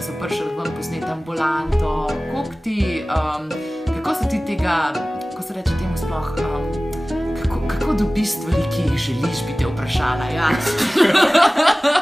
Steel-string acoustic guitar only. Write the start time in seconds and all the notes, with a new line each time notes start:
Already playing: E2 B2 E3 G#3 B3 E4
0.29 E2 B2 E3
0.65 E2 B2 E3 G#3 B3 E4
1.01 E2 B2 E3
1.19 E2 B2 E3
1.55 E2 B2 E3
1.73 E2 B2 E3
1.91 E2 B2 E3
2.08 E2 B2 E3 G#3 B3 E4
2.44 E2 B2 E3
2.80 B3 D#4 F#4 C#5
3.15 B3 D#4
3.52 B3 D#4 F#4 C#5
3.87 B3 D#4
4.05 B3 D#4
4.40 B3 D#4
4.58 B3 D#4
4.77 B3 D#4
4.95 B3 D#4 F#4 C#5
5.31 B3 D#4
5.66 E2 B2 E3 B3 E4 G#4
6.01 E3 B3 E4
6.37 E2 B2 E3 B3 E4 G#4
6.73 E3 B3 E4 G#4
6.90 E3 B3 E4 G#4
7.25 E3 B3 E4 G#4
7.44 E3 B3 E4 G#4
7.62 E2 B2 E3 B3 E4 G#4
8.15 E3 B3 E4 G#4
8.33 E3 B3 E4 G#4
8.51 A2 E3 B3 C#4 E4
8.87 E3 B3 C#4 E4
9.22 A2 E3 B3 C#4 E4
9.57 E3 B3 C#4 E4
9.75 B3 C#4 E4
10.11 B3 C#4 E4
10.29 E3 B3 C#4 E4
10.48 A2 E3 B3 C#4 E4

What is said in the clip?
so prišli ven posneti ambulanto. Ti, um, kako se ti tega, ko se reče temu sploh. Um, Kako, kako dobiš stvari, ki jih želiš, bi te vprašala? Ja.